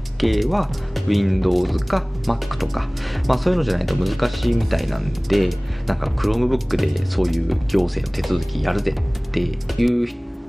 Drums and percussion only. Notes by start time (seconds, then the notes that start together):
0.06 closed hi-hat, shaker
0.24 kick
0.33 mid tom, shaker
0.42 closed hi-hat
0.51 closed hi-hat
0.57 closed hi-hat
0.63 closed hi-hat
0.69 mid tom
0.73 shaker
0.78 closed hi-hat
0.96 snare
1.14 closed hi-hat, mid tom
1.42 kick, mid tom
1.51 closed hi-hat
1.53 closed hi-hat
1.56 closed hi-hat
1.58 closed hi-hat, shaker
1.69 kick
1.78 mid tom, shaker
1.87 closed hi-hat
1.97 closed hi-hat
2.15 mid tom
2.24 closed hi-hat, shaker
2.42 snare
2.51 mid tom
2.60 closed hi-hat
2.70 shaker
2.97 closed hi-hat, shaker
3.15 kick
3.24 mid tom, shaker
3.33 closed hi-hat
3.43 closed hi-hat
3.61 mid tom
3.70 closed hi-hat, shaker
3.88 snare
4.06 snare, closed hi-hat, mid tom
4.09 snare
4.12 snare
4.24 snare
4.33 kick, snare
4.43 snare, closed hi-hat, mid tom
4.52 mid tom, shaker
4.60 kick, crash
4.70 mid tom
4.79 closed hi-hat
4.88 closed hi-hat
5.06 mid tom
5.15 closed hi-hat
5.24 shaker
5.33 snare
5.43 mid tom
5.51 closed hi-hat
5.88 closed hi-hat
6.06 kick
6.15 mid tom
6.24 closed hi-hat
6.34 closed hi-hat
6.52 mid tom
6.61 closed hi-hat
6.70 shaker
6.79 snare
6.88 shaker
6.97 closed hi-hat, mid tom
7.24 mid tom, shaker
7.33 closed hi-hat, shaker
7.51 kick
7.61 mid tom
7.70 closed hi-hat
7.79 closed hi-hat
7.97 mid tom
8.06 closed hi-hat
8.15 shaker
8.24 snare
8.33 mid tom
8.42 closed hi-hat
8.79 closed hi-hat
8.97 kick
9.06 mid tom
9.15 closed hi-hat
9.24 closed hi-hat
9.42 mid tom
9.61 shaker
9.69 snare
9.79 shaker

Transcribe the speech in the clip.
係は Windows か Mac とか、まあ、そういうのじゃないと難しいみたいなんでなんか Chromebook でそういう行政の手続きやるぜっ っていう